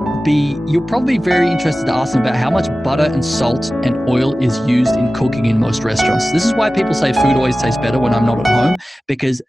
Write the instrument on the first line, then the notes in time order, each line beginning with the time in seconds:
grand piano
Already playing: E3 G#3 C#4 E4 B5
0.01 A1
0.06 A5
0.50 E3
0.90 A3
1.31 C#4 F#5
1.73 E4
2.13 A3
2.51 E2 E5
2.92 E3
3.33 A3
3.71 C#4
4.10 E4
4.49 A3
4.85 A1 E5
5.24 C#3
5.61 A3
5.99 F#4 F#5
6.41 C#4
6.78 A3
7.16 B1 G#5
7.60 D3
8.04 G#3
8.45 F#4 F#5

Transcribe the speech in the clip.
be you'll probably be very interested to ask them about how much butter and salt and oil is used in cooking in most restaurants. This is why people say food always tastes better when I'm not at home because